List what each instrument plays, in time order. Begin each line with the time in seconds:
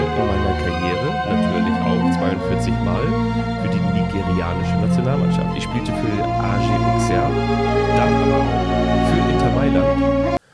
Already playing: cello section G#4, viola section C5, violin section F#5
0.02 violin section F#5
0.19 double bass section D#2, cello section F#4, violin section D#5
0.37 violin section F#5
0.54 violin section C6
0.72 violin section D#6
0.91 violin section C6
1.09 violin section F#5
1.27 double bass section F2, cello section A3, violin section D#5
1.46 violin section F5
1.64 cello section A#3, violin section A5
1.81 violin section C6
2.00 cello section C4, violin section A5
2.17 violin section F5
2.37 double bass section A#1, cello section A#3, viola section A#4, violin section C#5 F5
2.57 violin section F5
2.77 violin section A#5
2.98 violin section C#6
3.18 violin section A#5
3.38 violin section F5
3.60 double bass section F1, cello section F3, violin section C#5
3.81 violin section F5
4.03 violin section A#5
4.24 violin section C#6
4.45 violin section A#5
4.66 violin section F5
4.86 double bass section F1, viola section A4, violin section C5
5.08 violin section F5
5.29 violin section A5
5.51 violin section C6
5.71 cello section D#4, violin section D#5 A5
5.95 violin section F5
6.13 double bass section A#1, viola section A#3 C#4, cello section F4, violin section F5
7.31 cello section G#4, violin section F5 G#5
7.70 violin section D#5
8.09 violin section C#5
8.46 cello section F#4, violin section D#5 F#5
9.54 cello section C#4, violin section C#5
10.26 cello section F4, violin section F5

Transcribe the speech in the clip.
in meiner Karriere natürlich auch 42 Mal für die nigerianische Nationalmannschaft. Ich spielte für AG Auxerre, dann aber auch für Inter Mailand,